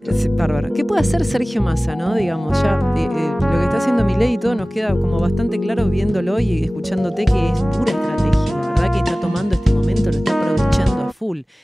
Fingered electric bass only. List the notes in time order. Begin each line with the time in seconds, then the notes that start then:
0.10 G#1
1.00 G#1
1.60 B1
2.49 F#1
3.39 F#1
3.99 A#1
4.89 F#1
5.79 F#1
6.38 A#1
7.27 G#1
8.18 G#1
8.77 B1
9.67 G#1
10.57 G#1